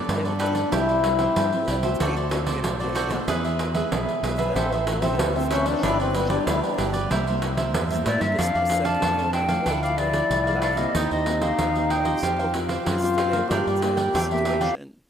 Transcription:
Already playing: B3 D4 A4 B4 D5
0.09 G2 D3, pandeiro
0.25 B3 D4 A4 B4 D5, pandeiro
0.39 D4 G4 A4 B4 D5, pandeiro
0.55 A4 B4 D5, pandeiro
0.72 C2 C3 G3 C4 E4 G4 C5 E5, pandeiro
0.89 G4 C5 E5, pandeiro
1.03 G3 C4 E4, muted cavaquinho stroke, pandeiro
1.19 G4 C5 E5, pandeiro
1.36 G2 E4 G4 C5 E5, pandeiro
1.53 G3 C4 E4, pandeiro
1.67 C2 E4 G4 C5 E5, pandeiro
1.83 A3 C4 F#4 G4 C5 E5, pandeiro
2.00 D2 D3 F#4 A4 C5 D5, pandeiro
2.16 A4 C5 D5, pandeiro
2.31 A3 C4 F#4, muted cavaquinho stroke, pandeiro
2.46 A4 C5 D5, pandeiro
2.64 B1 A2, pandeiro
2.80 A3 C4 F#4 A4 C5 D5, pandeiro
2.95 F#4 A4 C5 D5, pandeiro
3.10 G#3 B3 E4 A4 C5 D5, pandeiro
3.28 E2 E3 E4 G#4 B4 E5, pandeiro
3.44 G#4 B4 E5, pandeiro
3.59 muted cavaquinho stroke, pandeiro
3.74 G#3 B3 E4 G#4 B4 E5, pandeiro
3.92 B1 B2 E4 G#4 B4 E5, pandeiro
4.09 pandeiro
4.23 B1 G#3 B3 E4 G#4 B4 E5, pandeiro
4.38 B3 G#4 B4 E5, pandeiro
4.55 A1 A2 E3 C4 E4 A4 C5 E5, pandeiro
4.72 E3 A4 C5 E5, pandeiro
4.87 A3, muted cavaquinho stroke, pandeiro
5.02 E3 C4 E4 A4 C5 E5, pandeiro
5.19 D2 E3 B3, pandeiro
5.36 E3 C4 E4 A4 C5 E5, pandeiro
5.51 C#4 E4 A4 C5 E5, pandeiro
5.66 D4 A4 C5 E5, pandeiro
5.83 G1 G2 G3 B3 D4 E4 G4 B4 D5, pandeiro
6.00 C4 G4 B4 D5, pandeiro
6.14 G3 B3 D4, muted cavaquinho stroke, pandeiro
6.29 G3 B3 D4 G4 B4 D5, pandeiro
6.47 D2 D3 D4 E4 G4 B4 D5, pandeiro
6.63 B3, pandeiro
6.78 G1 G3 B3 D4 G4 B4 D5, pandeiro
6.93 G4 B4 D5, pandeiro
7.11 C2 C3 G3 A#3 E4 A#4 C5 E5, pandeiro
7.27 G3 A#3 E4 A#4 C5 E5, pandeiro
7.42 G3 A#3 E4, muted cavaquinho stroke, pandeiro
7.57 A#4 C5 E5, pandeiro
7.74 E2 G2, pandeiro
7.91 G3 A#3 E4 A#4 C5 E5, pandeiro
8.06 A2 E4 A#4 C5 D5 E5, pandeiro
8.21 G2 A#4 C5 E5, pandeiro
8.38 F2 F3 C4 D4 A4 D5 F5, pandeiro
8.55 F2 A4 D5 F5, pandeiro
8.70 C4 D4 A4, muted cavaquinho stroke, pandeiro
8.84 A4 D5 F5 A5, pandeiro
9.02 F2 D4 A4 D5 F5, pandeiro
9.19 C4 D4 A4, pandeiro
9.33 D4 A4 D5 F5 G5, pandeiro
9.48 F3 A3 D4 A4 D5 F5, pandeiro
9.60 D#4
9.66 D2 D3 D4 E4 A4 D5 F5, pandeiro
9.83 A4 D5 F5, pandeiro
9.98 F3 A3 D4 D5, muted cavaquinho stroke, pandeiro
10.13 A4 D5, pandeiro
10.30 C2 A2, pandeiro
10.47 F3 A3 D4 A4 D5 F5, pandeiro
10.62 D4 A4 D5 F5, pandeiro
10.77 A#3 C4 G4 A4 D5 D#5 F5, pandeiro
10.95 D#2 D#3 D#4 G4 C5 D#5, pandeiro
11.11 D#2 G4 C5 D#5, pandeiro
11.26 A#3 C4 G4, muted cavaquinho stroke, pandeiro
11.41 G4 C5 D#5 F5, pandeiro
11.59 D#2 A#2 D#4 G4 C5 D#5, pandeiro
11.75 A#3 C4 G4, pandeiro
11.90 D#4 G4 C5 D#5 G5, pandeiro
12.05 C4 F4 G4 C5 D#5, pandeiro
12.23 F2 F3 C4 F4 G4 C5 F5, pandeiro
12.39 G4 C5 F5, pandeiro
12.54 C4 F4 G4, muted cavaquinho stroke, pandeiro
12.69 G4 C5 F5, pandeiro
12.86 F#2 C3 F4, pandeiro
13.03 C4 F4 G4 C5 F5, pandeiro
13.18 F4 G4 C5 F5, pandeiro
13.33 A#3 D4 G4 A#4 C5 F5, pandeiro
13.50 G2 G3 D4 G4 A#4 D5 G5, pandeiro
13.67 G2 A#4 D5 G5, pandeiro
13.81 A#3 D4 A#4, muted cavaquinho stroke, pandeiro
13.97 A#4 D5 G5, pandeiro
14.14 E2 D4 A#4 D5 G5, pandeiro
14.31 A#3 D4 A#4 E5, pandeiro
14.45 D4 A#4 D5 G5, pandeiro
14.61 C4 F4 A4 A#4 D5 F5 G5, pandeiro

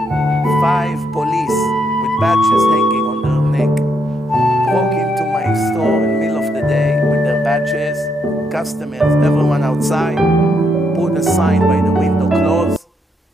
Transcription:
Already playing: C#2 A3 E4 A4
0.09 D2 F#5
0.44 A3 F#4 A4 B5
1.13 A5
1.47 A3 F#4 A4 B5
2.17 A2 C#6
2.52 A3 G4 B4
3.23 D2
3.58 A3 F#4 D5
4.30 B2 A5
4.68 G3 G4 D5 G5
5.42 A2 F#5
5.80 A3 E5
5.84 G4 C#5
6.59 D2 D5
7.02 A3 F#4 D5
8.23 A3 F#4 D5
9.00 D2 D4 D5
9.21 A3
9.41 F#4
9.60 D4
9.80 A3
10.00 F#4
10.17 E2 G4 G5
10.38 G3
10.57 E4
10.75 C#4
10.94 G3
11.10 E4
11.26 F#2 F#4 F#5
11.45 A3
11.61 D4 A4 A5
11.81 A3
11.96 F#3 F#4 F#5
12.15 D4
12.31 C#4 E4 E5
12.50 D4
12.67 A3

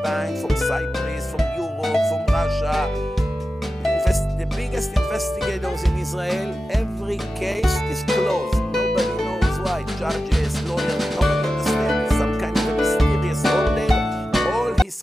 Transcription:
Already playing: G2 D5
0.05 E3 G3 C4 E4, cross-stick, closed hi-hat
0.27 C4 E4, closed hi-hat
0.50 C2 C3 A4, kick, closed hi-hat
0.61 B4
0.72 closed hi-hat
0.94 E3 G3 C4 E4 C5, cross-stick, closed hi-hat
1.17 closed hi-hat
1.39 G2 B2 E5, kick, closed hi-hat
1.62 closed hi-hat
1.83 A2 F#5, cross-stick, closed hi-hat
1.94 E5
2.06 closed hi-hat
2.28 G1 G2 D5, kick, closed hi-hat
2.50 closed hi-hat
2.72 D3 G3 B3 G4 B4, cross-stick, closed hi-hat
2.95 B3 G4, closed hi-hat
3.17 D2 D3, kick, closed hi-hat
3.40 closed hi-hat
3.62 D3 G3 B3 G4, cross-stick, closed hi-hat
3.84 B3 G4 E5, closed hi-hat
4.07 G1 G2, kick, closed hi-hat
4.29 closed hi-hat
4.51 D3 G3 B3 G4, cross-stick, closed hi-hat
4.73 B3 G4, closed hi-hat
4.96 B1 D3 D5, kick, closed hi-hat
5.19 closed hi-hat
5.41 C2 D3 G3 B3 G4 B4, cross-stick, closed hi-hat
5.64 A4, closed hi-hat
5.85 D2 D3, kick, closed hi-hat
6.08 closed hi-hat
6.30 D3 A3 D4 F#4, cross-stick, closed hi-hat
6.52 D4 F#4, closed hi-hat
6.74 A1 A2, kick, closed hi-hat
6.97 closed hi-hat
7.19 D3 A3 D4 F#4, cross-stick, closed hi-hat
7.41 D4 F#4, closed hi-hat
7.63 D2 D3 F#4, kick, closed hi-hat
7.75 A4
7.86 closed hi-hat
8.08 D3 A3 D4 F#4 B4, snare, closed hi-hat
8.30 D4 F#4 C5, closed hi-hat
8.52 A1 A2, kick, closed hi-hat
8.74 B4, closed hi-hat
8.97 D3 A3 D4 F#4, snare, closed hi-hat
9.19 F#4 A4, closed hi-hat
9.23 D4
9.41 G1 G2 G4, kick, snare
9.65 snare
9.86 D3 G3 B3 G4, snare
10.09 B3 G4, snare
10.32 D2 D3, kick, snare
10.43 snare
10.54 snare
10.66 snare
10.76 D3 G3 B3 D4 G4 B4, snare
10.88 snare
10.99 snare
11.10 snare
11.21 D2 A2 D3 F#3 D4 F#4 D5, kick, crash
11.43 E4 C5, closed hi-hat
11.65 D3 A3 D4 F#4 A4 D5 F#5, snare, closed hi-hat
11.88 D4 F#4 B4
12.10 A1 A2 D4 A4, kick, closed hi-hat
12.33 closed hi-hat
12.55 D3 A3 D4 F#4 A4, snare, closed hi-hat
12.78 D4 B4
13.00 D2 D3 D4 A4, kick, closed hi-hat
13.22 closed hi-hat
13.44 D3 A3 D4 F#4 B4 D5, snare, closed hi-hat
13.67 D4 F#4, kick
13.89 A1 A2 A4 F#5, kick, closed hi-hat
14.11 closed hi-hat
14.33 B1 D3 D4 F#4 B4 D5, snare, closed hi-hat
14.78 C2 C3 E3 G3 E4 G4, kick, closed hi-hat

